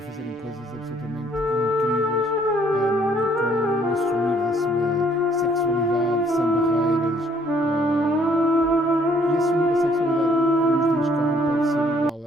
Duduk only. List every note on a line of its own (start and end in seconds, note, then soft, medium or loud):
1.33 2.40 A4 medium
2.39 2.59 G#4 medium
2.59 3.14 G4 medium
3.15 3.37 A4 medium
3.36 3.52 A#4 medium
3.51 3.68 A4 medium
3.66 3.83 G4 medium
3.83 6.31 F4 medium
6.29 7.11 E4 medium
7.45 8.06 D4 medium
8.05 8.23 D#4 medium
8.23 9.09 E4 medium
9.08 9.97 F4 medium
9.97 10.08 F4 medium
10.06 11.00 E4 medium
10.98 12.09 D4 medium